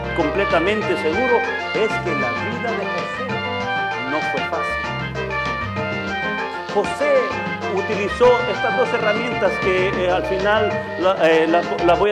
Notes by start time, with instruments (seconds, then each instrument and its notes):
Already playing: upright bass C2, grand piano A#4 D5 F5 A#5
0.04 trumpet section G#4 C5, cowbell, high conga, low timbale, short guiro, maracas
0.19 grand piano D#3 D#4 D#5, trombone section G3, trumpet section G4 C5, cowbell, high conga, long guiro, maracas
0.35 trumpet section A#4 D5, high conga, low agogo, claves
0.50 trombone section F3, grand piano A#3 A#4 A#5, cowbell, high conga, low agogo, short guiro, maracas
0.66 upright bass G2, trumpet section C5 D#5, cowbell, high conga, short guiro, maracas
0.81 grand piano D#4 D#5 D#6, trumpet section C5 F5, cowbell, high conga, low conga, low agogo, long guiro, claves, maracas
0.96 trombone section D#3, grand piano G3 G4 G5, high conga, low agogo, maracas
1.12 upright bass F2, trumpet section D#5 G5, cowbell, high conga, low timbale, short guiro, maracas
1.28 trombone section G#3, grand piano C4 C5 C6, cowbell, low agogo, short guiro, maracas
1.43 trombone section G3, trumpet section F5 G#5, cowbell, high conga, low agogo, long guiro, claves, maracas
1.58 trombone section F3, grand piano F4 F5 F6, trumpet section D5 F5, high conga, low agogo, maracas
1.74 grand piano C4 C5 C6, cowbell, high conga, low agogo, short guiro, maracas
1.90 upright bass C2, grand piano F4 F5 F6, trumpet section D5 F5, high conga, low agogo, short guiro, claves, maracas
2.05 trombone section G#3, trumpet section G#4 D5, cowbell, high conga, long guiro, maracas
2.20 upright bass G#1, grand piano C4 C5 C6, high conga, low agogo, maracas
2.36 upright bass G1, trombone section F3, grand piano G#3 G#4 G#5, trumpet section G#4 C5, cowbell, high conga, low timbale, low agogo, short guiro, claves, maracas
2.52 trumpet section G#4 C5, cowbell, high conga, short guiro, maracas
2.67 grand piano F3 F4 F5, trombone section G3, trumpet section G4 C5, cowbell, high conga, long guiro, maracas
2.83 trumpet section B4 D5, high conga, low agogo, claves
2.98 trombone section F3, grand piano D4 D5 D6, cowbell, high conga, low agogo, short guiro, maracas
3.13 upright bass G2, trumpet section C5 D#5, cowbell, high conga, short guiro, maracas
3.29 grand piano F4 F5 F6, trumpet section D5 F5, cowbell, high conga, low conga, low agogo, long guiro, claves, maracas
3.44 trombone section D3, grand piano B3 B4 B5, high conga, low agogo
3.60 upright bass A#1, trumpet section D5 G5, cowbell, high conga, short guiro, maracas
3.75 trombone section G3, grand piano D4 D5 D6, cowbell, high conga, low agogo, short guiro, maracas
3.91 trombone section F3, trumpet section D5 F5, cowbell, high conga, low agogo, long guiro, claves, maracas
4.06 trombone section D3, grand piano F4 F5 F6, trumpet section D#5 G5, high conga, low agogo
4.21 grand piano D4 D5 D6, cowbell, high conga, low agogo, short guiro, maracas
4.37 upright bass F2, grand piano F4 F5 F6, trumpet section D5 F5, high conga, low agogo, short guiro, claves, maracas
4.53 trombone section F3, trumpet section A#4 D5, cowbell, high conga, long guiro, maracas
4.68 upright bass D2, grand piano D4 D5 D6, high conga, low agogo
4.84 upright bass C2, trombone section D3, grand piano A#3 A#4 A#5, trumpet section D5 F5, cowbell, high conga, low timbale, low agogo, short guiro, claves, maracas
4.99 trumpet section G#4 C5, cowbell, high conga, short guiro, maracas
5.14 grand piano D#3 D#4 D#5, trombone section G3, trumpet section G4 C5, cowbell, high conga, long guiro, maracas
5.30 trumpet section A#4 D5, high conga, low agogo, claves, maracas
5.45 trombone section F3, grand piano A#3 A#4 A#5, cowbell, high conga, low agogo, short guiro, maracas
5.61 upright bass G2, trumpet section C5 D#5, cowbell, high conga, short guiro, maracas
5.76 grand piano D#4 D#5 D#6, trumpet section C5 F5, cowbell, high conga, low conga, low agogo, long guiro, claves, maracas
5.91 trombone section D#3, grand piano G3 G4 G5, high conga, low conga, low agogo, maracas
6.07 upright bass F2, trumpet section D#5 G5, cowbell, high conga, low timbale, short guiro, maracas
6.22 trombone section G#3, grand piano C4 C5 C6, cowbell, high conga, low agogo, short guiro, maracas
6.38 trombone section G3, trumpet section F5 G#5, cowbell, high conga, low agogo, long guiro, claves, maracas
6.53 trombone section F3, grand piano F4 F5 F6, high conga, low agogo
6.68 grand piano C4 C5 C6, cowbell, high conga, low agogo, short guiro, maracas
6.84 upright bass F2, grand piano F4 F5 F6, trumpet section D5 F5, high conga, low agogo, short guiro, claves, maracas
6.99 trombone section G#3, trumpet section G#4 D5, cowbell, high conga, long guiro, maracas
7.15 upright bass F2, grand piano C4 C5 C6, high conga, low agogo, maracas
7.30 upright bass G2, trombone section F3, grand piano F3 G#4 G#5, trumpet section G#4 C5, cowbell, high conga, low timbale, low agogo, short guiro, claves, maracas
7.46 trumpet section G#4 C5, cowbell, high conga, short guiro, maracas
7.61 grand piano F3 F4 F5, trombone section G3, trumpet section G4 C5, cowbell, high conga, long guiro, maracas
7.76 trumpet section B4 D5, high conga, low agogo, claves, maracas
7.92 trombone section F3, grand piano D4 D5 D6, cowbell, high conga, low agogo, short guiro, maracas
8.07 upright bass D2, trumpet section C5 D#5, cowbell, high conga, short guiro, maracas
8.22 grand piano F4 F5 F6, trumpet section D5 F5, cowbell, high conga, low conga, low agogo, long guiro, claves, maracas
8.38 trombone section D3, grand piano B3 B4 B5, high conga, low conga, low agogo, maracas
8.53 upright bass A#1, trumpet section D5 G5, cowbell, high conga, short guiro, maracas
8.69 trombone section G3, grand piano D4 D5 D6, cowbell, high conga, low agogo, short guiro, maracas
8.84 trombone section F3, trumpet section D5 F5, cowbell, high conga, low agogo, long guiro, claves, maracas
8.99 trombone section D3, grand piano F4 F5 F6, trumpet section D5 F5, high conga, low agogo
9.15 grand piano D4 D5 D6, cowbell, high bongo, high conga, high timbale, low agogo, short guiro, maracas
9.31 upright bass D2, grand piano F4 F5 F6, trumpet section D5 F5, low conga, high timbale, low agogo, short guiro, claves, maracas
9.46 trombone section F3, trumpet section A#4 D5, cowbell, low bongo, long guiro, maracas
9.62 upright bass D2, grand piano D4 D5 D6, low bongo, low conga, low timbale, low agogo, maracas
9.77 upright bass C2, trombone section D3, grand piano A#3 A#4 A#5, trumpet section A#4 D5, cowbell, low bongo, low conga, low agogo, short guiro, claves, maracas
9.93 cowbell, low bongo, low conga, low timbale, short guiro, maracas
10.08 grand piano D#3 D#4 D#5, cowbell, high conga, long guiro, maracas
10.24 flute D5, high conga, low agogo, claves, maracas
10.39 grand piano G3 G4 A#4, flute D#5, cowbell, high conga, low agogo, short guiro, maracas
10.55 upright bass G2, grand piano D#3 D#4 D#5, flute F5, cowbell, high conga, short guiro, maracas
10.70 flute D#5, cowbell, high conga, low conga, low agogo, long guiro, claves, maracas
10.86 grand piano G3 G4 A#4, high conga, low agogo
11.01 upright bass F2, grand piano G3 G4 A#4, cowbell, high conga, short guiro, maracas
11.16 grand piano F3 F4 F5, cowbell, high conga, low agogo, short guiro, maracas
11.32 cowbell, high conga, low agogo, long guiro, claves, maracas
11.47 grand piano G#3 G#4 C5, flute D#5, high conga, low agogo, maracas
11.63 flute F5, cowbell, high conga, low agogo, short guiro, maracas
11.78 upright bass C2, grand piano F3 F4 F5, flute G5, high conga, low agogo, short guiro, claves, maracas
11.93 flute F5, cowbell, high conga, long guiro, maracas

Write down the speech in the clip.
completamente seguro es que la vida de José no fue fácil. José utilizó estas dos herramientas que eh, al final eh, las voy